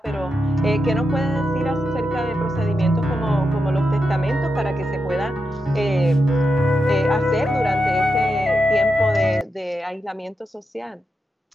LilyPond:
<<
  \new Staff \with { instrumentName = "Flute" } { \time 6/8 \key cis \dorian \tempo 4. = 39 r2. | r2. | b'4 fis''4 e''4 | }
  \new Staff \with { instrumentName = "Harp" } { \time 6/8 \key cis \dorian cis,16 gis,16 e16 dis'16 fis'16 b'16 e'16 b'16 fis'16 e16 gis,16 e16 | cis,16 cis16 gis16 e'16 fis'16 ais'16 gis'16 ais'16 fis'16 gis16 cis16 gis16 | cis,16 gis,16 gis16 e'16 gis'16 cis''16 gis'16 cis''16 gis'16 gis16 gis,16 gis16 | }
>>